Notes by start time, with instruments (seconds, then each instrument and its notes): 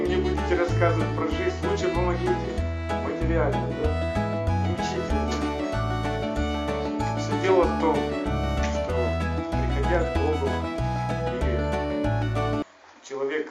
0.05 upright bass D2, steel-string acoustic guitar D3, fiddle F#4
0.23 fiddle F#4
0.37 steel-string acoustic guitar D3 A3 D4 F#4, mandolin A3 F#4 D5 A5, five-string banjo A3 D4 F#4, fiddle G#4
0.54 steel-string acoustic guitar D4 F#4, fiddle F#4
0.68 upright bass A1, steel-string acoustic guitar A2, fiddle A4
0.99 steel-string acoustic guitar D3 A3 D4 F#4, mandolin A3 F#4 D5 A5, five-string banjo A3 D4 F#4
1.17 steel-string acoustic guitar D4 F#4
1.31 steel-string acoustic guitar E2, upright bass E2, fiddle E4
1.49 fiddle F#4
1.62 steel-string acoustic guitar E3 G#3 B3 E4, mandolin B3 E4 B4 G#5, five-string banjo B3 E4, fiddle G#4
1.80 steel-string acoustic guitar B3 E4, fiddle E4
1.94 upright bass B1, steel-string acoustic guitar B2
2.12 fiddle F#4
2.26 steel-string acoustic guitar E3 G#3 B3 E4, mandolin B3 E4 B4 G#5, five-string banjo B3 E4, fiddle G#4
2.44 fiddle F#4
2.57 upright bass E2, steel-string acoustic guitar E2, fiddle E4
2.89 steel-string acoustic guitar E3 G#3 B3 E4, mandolin B3 E4 B4 G#5, five-string banjo B3 E4
3.07 steel-string acoustic guitar B3 E4
3.21 upright bass B1, steel-string acoustic guitar B2
3.52 steel-string acoustic guitar E3 G#3 B3 E4, mandolin B3 E4 B4 G#5, five-string banjo B3 E4
3.70 resonator guitar played with a steel bar F#3, steel-string acoustic guitar B3 E4, fiddle B4
3.84 upright bass E2, steel-string acoustic guitar E2, five-string banjo B3, resonator guitar played with a steel bar B3, fiddle E5
4.01 five-string banjo E4
4.15 upright bass G#2, steel-string acoustic guitar E3 G#3 B3 E4, mandolin B3 E4 B4 G#5, five-string banjo E4
4.33 five-string banjo E3, steel-string acoustic guitar B3 E4
4.47 upright bass F#2, steel-string acoustic guitar B2, five-string banjo B3, resonator guitar played with a steel bar E4, fiddle G#5
4.64 resonator guitar played with a steel bar C#4, five-string banjo E4, fiddle F#5
4.78 upright bass E2, steel-string acoustic guitar E3 G#3 B3 E4, mandolin B3 E4 B4 G#5, resonator guitar played with a steel bar B3, five-string banjo E4, fiddle F#5
4.96 five-string banjo B3, resonator guitar played with a steel bar B3, fiddle E5
5.09 upright bass D2, steel-string acoustic guitar D3, five-string banjo A3, resonator guitar played with a steel bar D4, fiddle G#5
5.27 resonator guitar played with a steel bar D4, fiddle F#5
5.41 steel-string acoustic guitar D3 A3 D4 F#4, mandolin A3 F#4 D5 A5, resonator guitar played with a steel bar D4, five-string banjo F#4, fiddle F#5
5.57 five-string banjo F#3, resonator guitar played with a steel bar C#4, steel-string acoustic guitar D4 F#4, fiddle E5
5.72 upright bass A1, steel-string acoustic guitar A2, five-string banjo A3, resonator guitar played with a steel bar D4, fiddle F#5
5.90 five-string banjo F#4
6.03 steel-string acoustic guitar D3 A3 D4 F#4, mandolin A3 F#4 D5 A5, five-string banjo D4
6.21 five-string banjo A3, resonator guitar played with a steel bar B3, steel-string acoustic guitar D4 F#4, fiddle D5
6.36 upright bass D2, steel-string acoustic guitar D3, resonator guitar played with a steel bar D4, five-string banjo D4, fiddle F#5
6.54 five-string banjo A3
6.68 steel-string acoustic guitar D3 A3 D4 F#4, five-string banjo F#3, mandolin A3 F#4 D5 A5
6.85 five-string banjo A3, steel-string acoustic guitar D4 F#4
6.99 upright bass A1, steel-string acoustic guitar A2, resonator guitar played with a steel bar D4, five-string banjo A4, fiddle G#5
7.17 five-string banjo D4, resonator guitar played with a steel bar D4, fiddle F#5
7.31 steel-string acoustic guitar D3 A3 D4 F#4, mandolin A3 F#4 D5 A5, resonator guitar played with a steel bar D4, five-string banjo A4, fiddle F#5
7.48 resonator guitar played with a steel bar C#4, steel-string acoustic guitar D4 F#4, five-string banjo F#4, fiddle E5
7.62 upright bass D2, steel-string acoustic guitar D3, five-string banjo A3, resonator guitar played with a steel bar D4, fiddle G#5
7.80 five-string banjo D4, resonator guitar played with a steel bar D4, fiddle F#5
7.94 steel-string acoustic guitar D3 A3 D4 F#4, mandolin A3 F#4 D5 A5, resonator guitar played with a steel bar D4, five-string banjo F#4, fiddle F#5
8.11 five-string banjo F#3, resonator guitar played with a steel bar C#4, steel-string acoustic guitar D4 F#4, fiddle E5
8.25 upright bass C#2, steel-string acoustic guitar G#2, five-string banjo A3, resonator guitar played with a steel bar D4, fiddle F#5
8.43 five-string banjo F#4
8.57 upright bass D2, steel-string acoustic guitar F#2, mandolin A3 F#4 D5 A5, five-string banjo D4
8.75 five-string banjo A3, resonator guitar played with a steel bar B3, fiddle D5
8.88 upright bass E2, steel-string acoustic guitar E2, five-string banjo B3, resonator guitar played with a steel bar B3, fiddle E5
9.06 five-string banjo E4
9.20 steel-string acoustic guitar E3 G#3 B3 E4, mandolin B3 E4 B4 G#5, five-string banjo E4
9.37 five-string banjo E3, steel-string acoustic guitar B3 E4
9.52 upright bass B1, steel-string acoustic guitar B2, five-string banjo B3, resonator guitar played with a steel bar E4, fiddle G#5
9.69 resonator guitar played with a steel bar C#4, five-string banjo E4, fiddle F#5
9.83 steel-string acoustic guitar E3 G#3 B3 E4, mandolin B3 E4 B4 G#5, resonator guitar played with a steel bar B3, five-string banjo E4, fiddle F#5
10.01 resonator guitar played with a steel bar B3, five-string banjo B3, steel-string acoustic guitar B3 E4, fiddle E5
10.14 upright bass E2, steel-string acoustic guitar E2, five-string banjo B3, resonator guitar played with a steel bar E4, fiddle G#5
10.32 resonator guitar played with a steel bar C#4, five-string banjo E4, fiddle F#5
10.46 steel-string acoustic guitar E3 G#3 B3 E4, mandolin B3 E4 B4 G#5, resonator guitar played with a steel bar B3, five-string banjo E4, fiddle F#5
10.63 five-string banjo E3, resonator guitar played with a steel bar B3, steel-string acoustic guitar B3 E4, fiddle E5
10.78 upright bass B1, steel-string acoustic guitar B2, five-string banjo B3, resonator guitar played with a steel bar E4, fiddle G#5
10.96 five-string banjo E4
11.09 steel-string acoustic guitar E3 G#3 B3 E4, mandolin B3 E4 B4 G#5, five-string banjo E4
11.26 resonator guitar played with a steel bar F#3, five-string banjo B3, fiddle B4
11.40 upright bass D2, steel-string acoustic guitar D3, five-string banjo A3, resonator guitar played with a steel bar A3, fiddle D5
11.59 five-string banjo D4
11.72 steel-string acoustic guitar D3 A3 D4 F#4, mandolin A3 F#4 D5 A5, five-string banjo F#4
11.90 five-string banjo F#3
12.04 upright bass A1, steel-string acoustic guitar A2, five-string banjo A3, resonator guitar played with a steel bar D4, fiddle G#5
12.21 resonator guitar played with a steel bar D4, five-string banjo F#4, fiddle F#5
12.35 steel-string acoustic guitar D3 A3 D4 F#4, mandolin A3 F#4 D5 A5, resonator guitar played with a steel bar D4, five-string banjo D4, fiddle F#5
12.53 five-string banjo A3, steel-string acoustic guitar D4 F#4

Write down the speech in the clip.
мне будете рассказывать про жизнь, лучше помогите материально, да? Не учите меня. Все дело в том, что приходя к Богу и человек,